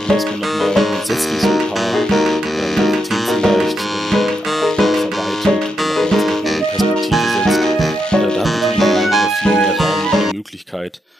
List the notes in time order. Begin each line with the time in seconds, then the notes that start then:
0.09 D#4 G#4 C#5, high conga, high timbale, short guiro
0.27 high timbale, short guiro
0.43 D#3, high conga, high timbale, long guiro
0.59 D#4 G#4 B4
0.75 G#2 D#4 G#4 C#5, high conga, high timbale, short guiro
0.93 high timbale, short guiro
1.09 D#2, high conga, high timbale, long guiro
1.42 D#4 F#4 A#4, high conga, high timbale, short guiro
1.60 high timbale, short guiro
1.76 A#2, high conga, high timbale, long guiro
1.93 D#4 F#4 G#4
2.09 D#2 D#4 F#4 A#4, high conga, high timbale, short guiro
2.26 high timbale, short guiro
2.43 D#2, high conga, high timbale, long guiro
2.77 D#4 F#4 A#4, high conga, high timbale, short guiro
2.94 high timbale, short guiro
3.10 A#2, high conga, high timbale, long guiro
3.27 D#4 F#4 A#4
3.43 D#2 D#4 F#4 A#4, high conga, high timbale, low timbale, short guiro
3.60 high timbale, short guiro
3.77 G#2, high conga, high timbale, long guiro
4.12 D#4 G#4 B4, high conga, high timbale, short guiro
4.28 high timbale, short guiro
4.45 D#3, high conga, high timbale, long guiro
4.61 D#4 G#4 A#4
4.78 G#2 D#4 G#4 B4, high conga, high timbale, low timbale, short guiro
4.94 high timbale, short guiro
5.11 G#2, high conga, high timbale, long guiro
5.45 D#4 G#4 C#5, high conga, high timbale, short guiro
5.61 high timbale, short guiro
5.78 D#3, high conga, high timbale, long guiro
5.96 D#4 G#4 B4
6.11 G#2 D#4 G#4 A#4, high conga, high timbale, low timbale, short guiro
6.28 high timbale, short guiro
6.44 D#2 D#5, high conga, long guiro
6.61 D#5
6.79 D#4 F#4 A#4, high conga, short guiro
6.96 A#5, short guiro
7.12 A#2 G#5, high conga, low conga, long guiro
7.45 D#2 D#4 F#4 A#4 F#5, high conga, short guiro
7.61 D#5, short guiro
7.79 D#2, high conga, low conga, long guiro
8.12 D#4 F#4 C#5, high conga, short guiro
8.30 short guiro
8.45 A#2, high conga, low conga, long guiro
8.62 D#5
8.78 F#2 D#4 F#4 C#5, high conga, short guiro
8.95 F#5, short guiro
9.12 G#2 G#5, high conga, long guiro
9.45 D#4 G#4 B4 G#5, high conga, short guiro
9.62 short guiro
9.78 D#3 A#5, high conga, low conga, long guiro
10.04 B5
10.11 G#2 D#4 G#4 C#5 A#5, high conga, short guiro